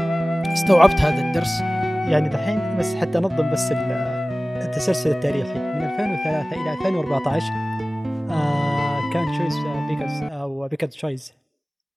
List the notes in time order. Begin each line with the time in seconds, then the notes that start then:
Already playing: E3 G3 G4 E5
0.20 B3
0.43 G3 G5
0.66 B3
0.88 G4
1.12 B3
1.34 A2 F#5
1.59 F#3
1.83 F#4
2.07 C4
2.31 A3 E5
2.57 F#3
2.80 F#4
3.04 C4
3.29 B2 E5
3.54 F#3
3.80 F#4
4.05 B3
4.29 F#3 D#5
4.55 B3
4.79 F#4
5.05 B3
5.30 F#3
5.55 B3 E5
5.80 F#4 F#5
6.05 B3 G5
6.29 F#3 A5
6.56 B3 B5
6.79 F#4 C6
7.06 B3 B5
7.30 A2 A5
7.55 A3
7.80 A4
8.05 C4
8.29 E3 B5
8.53 A3
8.78 A4
9.03 C4
9.27 D3 A5
9.50 A3 B5
9.74 A4 A5
9.99 C4 G5
10.20 A3 F#5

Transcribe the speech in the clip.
استوعبت هذا الدرس. يعني دحين بس حتى أنظم بس التسلسل التاريخي. من 2003 إلى 2014 آه كان Choice Baker's أو Baker's Choice